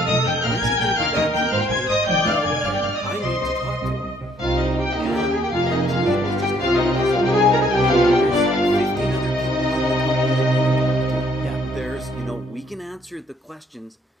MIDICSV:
0, 0, Header, 1, 6, 480
1, 0, Start_track
1, 0, Key_signature, -3, "minor"
1, 0, Tempo, 362319
1, 1296, Time_signature, 6, 3, 24, 8
1, 2747, Tempo, 385604
1, 6107, Tempo, 367422
1, 9947, Tempo, 407056
1, 10907, Tempo, 426136
1, 16338, End_track
2, 0, Start_track
2, 0, Title_t, "Violin section"
2, 0, Program_c, 0, 48
2, 103, Note_on_c, 0, 87, 120
2, 338, Note_off_c, 0, 87, 0
2, 346, Note_on_c, 0, 91, 125
2, 583, Note_on_c, 0, 89, 113
2, 584, Note_off_c, 0, 91, 0
2, 701, Note_off_c, 0, 89, 0
2, 717, Note_on_c, 0, 91, 126
2, 812, Note_on_c, 0, 92, 127
2, 827, Note_off_c, 0, 91, 0
2, 1045, Note_on_c, 0, 91, 127
2, 1053, Note_off_c, 0, 92, 0
2, 1284, Note_on_c, 0, 89, 127
2, 1289, Note_off_c, 0, 91, 0
2, 1529, Note_off_c, 0, 89, 0
2, 1534, Note_on_c, 0, 87, 110
2, 1630, Note_off_c, 0, 87, 0
2, 1766, Note_on_c, 0, 91, 114
2, 2000, Note_on_c, 0, 89, 103
2, 2005, Note_off_c, 0, 91, 0
2, 2128, Note_off_c, 0, 89, 0
2, 2140, Note_on_c, 0, 91, 115
2, 2248, Note_on_c, 0, 92, 120
2, 2259, Note_off_c, 0, 91, 0
2, 2491, Note_off_c, 0, 92, 0
2, 2493, Note_on_c, 0, 87, 127
2, 2738, Note_off_c, 0, 87, 0
2, 2739, Note_on_c, 0, 91, 127
2, 2972, Note_off_c, 0, 91, 0
2, 2982, Note_on_c, 0, 89, 106
2, 3210, Note_on_c, 0, 92, 111
2, 3216, Note_off_c, 0, 89, 0
2, 3444, Note_off_c, 0, 92, 0
2, 3447, Note_on_c, 0, 89, 96
2, 3569, Note_off_c, 0, 89, 0
2, 3584, Note_on_c, 0, 91, 103
2, 3693, Note_on_c, 0, 89, 101
2, 3695, Note_off_c, 0, 91, 0
2, 3813, Note_off_c, 0, 89, 0
2, 3831, Note_on_c, 0, 87, 104
2, 3932, Note_on_c, 0, 86, 117
2, 3943, Note_off_c, 0, 87, 0
2, 4174, Note_on_c, 0, 84, 103
2, 4176, Note_off_c, 0, 86, 0
2, 4891, Note_off_c, 0, 84, 0
2, 5638, Note_on_c, 0, 77, 115
2, 5857, Note_off_c, 0, 77, 0
2, 5874, Note_on_c, 0, 75, 95
2, 6105, Note_on_c, 0, 79, 114
2, 6108, Note_off_c, 0, 75, 0
2, 6344, Note_on_c, 0, 75, 90
2, 6346, Note_off_c, 0, 79, 0
2, 6470, Note_off_c, 0, 75, 0
2, 6488, Note_on_c, 0, 77, 105
2, 6595, Note_on_c, 0, 79, 106
2, 6602, Note_off_c, 0, 77, 0
2, 6833, Note_off_c, 0, 79, 0
2, 6837, Note_on_c, 0, 80, 106
2, 6958, Note_off_c, 0, 80, 0
2, 6965, Note_on_c, 0, 79, 107
2, 7069, Note_on_c, 0, 77, 112
2, 7080, Note_off_c, 0, 79, 0
2, 7305, Note_on_c, 0, 75, 105
2, 7308, Note_off_c, 0, 77, 0
2, 7547, Note_on_c, 0, 77, 108
2, 7548, Note_off_c, 0, 75, 0
2, 7782, Note_off_c, 0, 77, 0
2, 7787, Note_on_c, 0, 74, 102
2, 8024, Note_off_c, 0, 74, 0
2, 8027, Note_on_c, 0, 77, 109
2, 8120, Note_off_c, 0, 77, 0
2, 8256, Note_on_c, 0, 79, 127
2, 8351, Note_off_c, 0, 79, 0
2, 8490, Note_on_c, 0, 77, 127
2, 8726, Note_off_c, 0, 77, 0
2, 8730, Note_on_c, 0, 75, 108
2, 8970, Note_off_c, 0, 75, 0
2, 8974, Note_on_c, 0, 79, 124
2, 9205, Note_on_c, 0, 77, 115
2, 9212, Note_off_c, 0, 79, 0
2, 9329, Note_off_c, 0, 77, 0
2, 9337, Note_on_c, 0, 79, 127
2, 9452, Note_on_c, 0, 80, 122
2, 9454, Note_off_c, 0, 79, 0
2, 9694, Note_off_c, 0, 80, 0
2, 9697, Note_on_c, 0, 82, 127
2, 9747, Note_off_c, 0, 82, 0
2, 9831, Note_on_c, 0, 80, 127
2, 9949, Note_off_c, 0, 80, 0
2, 9957, Note_on_c, 0, 79, 127
2, 10181, Note_off_c, 0, 79, 0
2, 10182, Note_on_c, 0, 77, 127
2, 10413, Note_on_c, 0, 79, 125
2, 10416, Note_off_c, 0, 77, 0
2, 10508, Note_off_c, 0, 79, 0
2, 10653, Note_on_c, 0, 74, 121
2, 10901, Note_off_c, 0, 74, 0
2, 10902, Note_on_c, 0, 77, 120
2, 11150, Note_on_c, 0, 79, 118
2, 11151, Note_off_c, 0, 77, 0
2, 11396, Note_off_c, 0, 79, 0
2, 11399, Note_on_c, 0, 75, 127
2, 15044, Note_off_c, 0, 75, 0
2, 16338, End_track
3, 0, Start_track
3, 0, Title_t, "Violin section"
3, 0, Program_c, 1, 48
3, 110, Note_on_c, 1, 75, 119
3, 205, Note_off_c, 1, 75, 0
3, 353, Note_on_c, 1, 79, 111
3, 446, Note_off_c, 1, 79, 0
3, 593, Note_on_c, 1, 77, 96
3, 638, Note_off_c, 1, 77, 0
3, 691, Note_on_c, 1, 79, 109
3, 741, Note_off_c, 1, 79, 0
3, 819, Note_on_c, 1, 80, 113
3, 1046, Note_on_c, 1, 79, 123
3, 1052, Note_off_c, 1, 80, 0
3, 1285, Note_on_c, 1, 77, 127
3, 1290, Note_off_c, 1, 79, 0
3, 1524, Note_off_c, 1, 77, 0
3, 1535, Note_on_c, 1, 75, 115
3, 1631, Note_off_c, 1, 75, 0
3, 1769, Note_on_c, 1, 79, 109
3, 2007, Note_off_c, 1, 79, 0
3, 2016, Note_on_c, 1, 77, 122
3, 2133, Note_off_c, 1, 77, 0
3, 2136, Note_on_c, 1, 79, 99
3, 2184, Note_off_c, 1, 79, 0
3, 2259, Note_on_c, 1, 80, 104
3, 2356, Note_off_c, 1, 80, 0
3, 2512, Note_on_c, 1, 75, 114
3, 2747, Note_off_c, 1, 75, 0
3, 2757, Note_on_c, 1, 79, 127
3, 2981, Note_off_c, 1, 79, 0
3, 2993, Note_on_c, 1, 77, 98
3, 3217, Note_off_c, 1, 77, 0
3, 3228, Note_on_c, 1, 80, 112
3, 3451, Note_on_c, 1, 77, 98
3, 3458, Note_off_c, 1, 80, 0
3, 3498, Note_off_c, 1, 77, 0
3, 3571, Note_on_c, 1, 79, 93
3, 3686, Note_on_c, 1, 77, 96
3, 3689, Note_off_c, 1, 79, 0
3, 3735, Note_off_c, 1, 77, 0
3, 3821, Note_on_c, 1, 75, 88
3, 3935, Note_off_c, 1, 75, 0
3, 3938, Note_on_c, 1, 74, 91
3, 4179, Note_off_c, 1, 74, 0
3, 4182, Note_on_c, 1, 72, 101
3, 4910, Note_off_c, 1, 72, 0
3, 5629, Note_on_c, 1, 63, 89
3, 5632, Note_on_c, 1, 60, 91
3, 6296, Note_off_c, 1, 63, 0
3, 6297, Note_off_c, 1, 60, 0
3, 6366, Note_on_c, 1, 67, 83
3, 6367, Note_on_c, 1, 58, 83
3, 7070, Note_off_c, 1, 58, 0
3, 7085, Note_on_c, 1, 58, 91
3, 7086, Note_off_c, 1, 67, 0
3, 7091, Note_on_c, 1, 68, 86
3, 7780, Note_off_c, 1, 58, 0
3, 7795, Note_on_c, 1, 59, 83
3, 7795, Note_on_c, 1, 67, 87
3, 7796, Note_off_c, 1, 68, 0
3, 8493, Note_on_c, 1, 65, 99
3, 8496, Note_on_c, 1, 60, 103
3, 8498, Note_off_c, 1, 59, 0
3, 8498, Note_off_c, 1, 67, 0
3, 9190, Note_off_c, 1, 60, 0
3, 9206, Note_on_c, 1, 60, 93
3, 9208, Note_on_c, 1, 63, 108
3, 9210, Note_off_c, 1, 65, 0
3, 9931, Note_off_c, 1, 60, 0
3, 9947, Note_off_c, 1, 63, 0
3, 9948, Note_on_c, 1, 59, 115
3, 9950, Note_on_c, 1, 62, 104
3, 10640, Note_off_c, 1, 62, 0
3, 10643, Note_off_c, 1, 59, 0
3, 10655, Note_on_c, 1, 62, 95
3, 10657, Note_on_c, 1, 59, 96
3, 11143, Note_off_c, 1, 62, 0
3, 11145, Note_off_c, 1, 59, 0
3, 11400, Note_on_c, 1, 63, 101
3, 11401, Note_on_c, 1, 60, 98
3, 15045, Note_off_c, 1, 60, 0
3, 15045, Note_off_c, 1, 63, 0
3, 16338, End_track
4, 0, Start_track
4, 0, Title_t, "Viola section"
4, 0, Program_c, 2, 48
4, 0, Note_on_c, 2, 69, 110
4, 572, Note_off_c, 2, 69, 0
4, 584, Note_on_c, 2, 70, 102
4, 1275, Note_off_c, 2, 70, 0
4, 1291, Note_on_c, 2, 70, 108
4, 1997, Note_off_c, 2, 70, 0
4, 2013, Note_on_c, 2, 72, 109
4, 2742, Note_on_c, 2, 74, 109
4, 2746, Note_off_c, 2, 72, 0
4, 3429, Note_off_c, 2, 74, 0
4, 3444, Note_on_c, 2, 74, 88
4, 4158, Note_off_c, 2, 74, 0
4, 4179, Note_on_c, 2, 75, 87
4, 5253, Note_off_c, 2, 75, 0
4, 5641, Note_on_c, 2, 65, 109
4, 5859, Note_off_c, 2, 65, 0
4, 5870, Note_on_c, 2, 63, 85
4, 6105, Note_on_c, 2, 67, 90
4, 6106, Note_off_c, 2, 63, 0
4, 6347, Note_on_c, 2, 63, 94
4, 6351, Note_off_c, 2, 67, 0
4, 6471, Note_off_c, 2, 63, 0
4, 6473, Note_on_c, 2, 65, 91
4, 6595, Note_off_c, 2, 65, 0
4, 6600, Note_on_c, 2, 67, 102
4, 6835, Note_off_c, 2, 67, 0
4, 6845, Note_on_c, 2, 68, 97
4, 6892, Note_off_c, 2, 68, 0
4, 6961, Note_on_c, 2, 67, 92
4, 7078, Note_off_c, 2, 67, 0
4, 7094, Note_on_c, 2, 65, 111
4, 7186, Note_off_c, 2, 65, 0
4, 7328, Note_on_c, 2, 63, 87
4, 7555, Note_off_c, 2, 63, 0
4, 7568, Note_on_c, 2, 65, 93
4, 7797, Note_off_c, 2, 65, 0
4, 7802, Note_on_c, 2, 62, 101
4, 8029, Note_on_c, 2, 65, 115
4, 8032, Note_off_c, 2, 62, 0
4, 8258, Note_on_c, 2, 67, 110
4, 8261, Note_off_c, 2, 65, 0
4, 8494, Note_off_c, 2, 67, 0
4, 8497, Note_on_c, 2, 65, 127
4, 8730, Note_off_c, 2, 65, 0
4, 8741, Note_on_c, 2, 63, 105
4, 8976, Note_off_c, 2, 63, 0
4, 8979, Note_on_c, 2, 67, 106
4, 9210, Note_off_c, 2, 67, 0
4, 9217, Note_on_c, 2, 65, 121
4, 9332, Note_off_c, 2, 65, 0
4, 9337, Note_on_c, 2, 67, 118
4, 9450, Note_on_c, 2, 68, 123
4, 9454, Note_off_c, 2, 67, 0
4, 9550, Note_off_c, 2, 68, 0
4, 9704, Note_on_c, 2, 70, 117
4, 9753, Note_off_c, 2, 70, 0
4, 9818, Note_on_c, 2, 68, 110
4, 9869, Note_off_c, 2, 68, 0
4, 9947, Note_on_c, 2, 67, 127
4, 10171, Note_off_c, 2, 67, 0
4, 10178, Note_on_c, 2, 65, 122
4, 10414, Note_off_c, 2, 65, 0
4, 10414, Note_on_c, 2, 67, 125
4, 10658, Note_off_c, 2, 67, 0
4, 10666, Note_on_c, 2, 62, 120
4, 10911, Note_on_c, 2, 65, 106
4, 10912, Note_off_c, 2, 62, 0
4, 11149, Note_on_c, 2, 67, 92
4, 11151, Note_off_c, 2, 65, 0
4, 11396, Note_off_c, 2, 67, 0
4, 11399, Note_on_c, 2, 63, 92
4, 15043, Note_off_c, 2, 63, 0
4, 16338, End_track
5, 0, Start_track
5, 0, Title_t, "Cello section"
5, 0, Program_c, 3, 48
5, 114, Note_on_c, 3, 41, 84
5, 208, Note_off_c, 3, 41, 0
5, 348, Note_on_c, 3, 41, 93
5, 443, Note_off_c, 3, 41, 0
5, 587, Note_on_c, 3, 46, 113
5, 681, Note_off_c, 3, 46, 0
5, 824, Note_on_c, 3, 46, 81
5, 918, Note_off_c, 3, 46, 0
5, 1063, Note_on_c, 3, 46, 89
5, 1157, Note_off_c, 3, 46, 0
5, 1301, Note_on_c, 3, 51, 118
5, 1395, Note_off_c, 3, 51, 0
5, 1537, Note_on_c, 3, 51, 87
5, 1632, Note_off_c, 3, 51, 0
5, 1777, Note_on_c, 3, 51, 81
5, 1873, Note_off_c, 3, 51, 0
5, 2019, Note_on_c, 3, 44, 116
5, 2115, Note_off_c, 3, 44, 0
5, 2256, Note_on_c, 3, 44, 79
5, 2354, Note_off_c, 3, 44, 0
5, 2501, Note_on_c, 3, 44, 78
5, 2600, Note_off_c, 3, 44, 0
5, 2742, Note_on_c, 3, 41, 110
5, 2837, Note_off_c, 3, 41, 0
5, 2978, Note_on_c, 3, 41, 81
5, 3072, Note_off_c, 3, 41, 0
5, 3213, Note_on_c, 3, 41, 69
5, 3308, Note_off_c, 3, 41, 0
5, 3450, Note_on_c, 3, 43, 108
5, 3546, Note_off_c, 3, 43, 0
5, 3693, Note_on_c, 3, 43, 69
5, 3790, Note_off_c, 3, 43, 0
5, 3932, Note_on_c, 3, 43, 72
5, 4029, Note_off_c, 3, 43, 0
5, 4174, Note_on_c, 3, 48, 101
5, 4272, Note_off_c, 3, 48, 0
5, 4418, Note_on_c, 3, 48, 68
5, 4516, Note_off_c, 3, 48, 0
5, 4668, Note_on_c, 3, 48, 67
5, 4765, Note_off_c, 3, 48, 0
5, 4910, Note_on_c, 3, 48, 99
5, 5007, Note_off_c, 3, 48, 0
5, 5158, Note_on_c, 3, 48, 65
5, 5255, Note_off_c, 3, 48, 0
5, 5399, Note_on_c, 3, 48, 70
5, 5495, Note_off_c, 3, 48, 0
5, 5644, Note_on_c, 3, 36, 100
5, 6304, Note_off_c, 3, 36, 0
5, 6353, Note_on_c, 3, 39, 86
5, 7065, Note_off_c, 3, 39, 0
5, 7082, Note_on_c, 3, 41, 102
5, 7778, Note_off_c, 3, 41, 0
5, 7791, Note_on_c, 3, 43, 99
5, 8496, Note_off_c, 3, 43, 0
5, 8498, Note_on_c, 3, 48, 106
5, 9199, Note_off_c, 3, 48, 0
5, 9216, Note_on_c, 3, 36, 109
5, 9951, Note_off_c, 3, 36, 0
5, 9954, Note_on_c, 3, 48, 124
5, 10646, Note_off_c, 3, 48, 0
5, 10659, Note_on_c, 3, 43, 108
5, 11384, Note_off_c, 3, 43, 0
5, 11396, Note_on_c, 3, 48, 103
5, 15040, Note_off_c, 3, 48, 0
5, 16338, End_track
6, 0, Start_track
6, 0, Title_t, "Double bass section"
6, 0, Program_c, 4, 48
6, 107, Note_on_c, 4, 29, 79
6, 202, Note_off_c, 4, 29, 0
6, 343, Note_on_c, 4, 29, 85
6, 439, Note_off_c, 4, 29, 0
6, 583, Note_on_c, 4, 34, 108
6, 678, Note_off_c, 4, 34, 0
6, 821, Note_on_c, 4, 34, 74
6, 915, Note_off_c, 4, 34, 0
6, 1051, Note_on_c, 4, 34, 73
6, 1148, Note_off_c, 4, 34, 0
6, 1292, Note_on_c, 4, 39, 107
6, 1388, Note_off_c, 4, 39, 0
6, 1528, Note_on_c, 4, 39, 73
6, 1625, Note_off_c, 4, 39, 0
6, 1769, Note_on_c, 4, 39, 93
6, 1866, Note_off_c, 4, 39, 0
6, 2006, Note_on_c, 4, 32, 103
6, 2104, Note_off_c, 4, 32, 0
6, 2251, Note_on_c, 4, 32, 72
6, 2350, Note_off_c, 4, 32, 0
6, 2494, Note_on_c, 4, 32, 72
6, 2594, Note_off_c, 4, 32, 0
6, 2739, Note_on_c, 4, 29, 121
6, 2834, Note_off_c, 4, 29, 0
6, 2979, Note_on_c, 4, 29, 71
6, 3073, Note_off_c, 4, 29, 0
6, 3208, Note_on_c, 4, 29, 85
6, 3304, Note_off_c, 4, 29, 0
6, 3445, Note_on_c, 4, 31, 98
6, 3542, Note_off_c, 4, 31, 0
6, 3685, Note_on_c, 4, 31, 61
6, 3783, Note_off_c, 4, 31, 0
6, 3930, Note_on_c, 4, 31, 67
6, 4028, Note_off_c, 4, 31, 0
6, 4176, Note_on_c, 4, 36, 89
6, 4273, Note_off_c, 4, 36, 0
6, 4419, Note_on_c, 4, 36, 65
6, 4516, Note_off_c, 4, 36, 0
6, 4665, Note_on_c, 4, 36, 71
6, 4763, Note_off_c, 4, 36, 0
6, 4910, Note_on_c, 4, 36, 94
6, 5007, Note_off_c, 4, 36, 0
6, 5152, Note_on_c, 4, 36, 61
6, 5250, Note_off_c, 4, 36, 0
6, 5400, Note_on_c, 4, 36, 63
6, 5496, Note_off_c, 4, 36, 0
6, 5638, Note_on_c, 4, 36, 98
6, 6301, Note_off_c, 4, 36, 0
6, 6362, Note_on_c, 4, 39, 90
6, 7069, Note_off_c, 4, 39, 0
6, 7082, Note_on_c, 4, 29, 98
6, 7778, Note_off_c, 4, 29, 0
6, 7792, Note_on_c, 4, 31, 92
6, 8494, Note_on_c, 4, 36, 107
6, 8496, Note_off_c, 4, 31, 0
6, 9193, Note_off_c, 4, 36, 0
6, 9208, Note_on_c, 4, 36, 105
6, 9932, Note_off_c, 4, 36, 0
6, 9948, Note_on_c, 4, 36, 123
6, 10643, Note_off_c, 4, 36, 0
6, 10652, Note_on_c, 4, 31, 101
6, 11381, Note_off_c, 4, 31, 0
6, 11396, Note_on_c, 4, 36, 100
6, 15041, Note_off_c, 4, 36, 0
6, 16338, End_track
0, 0, End_of_file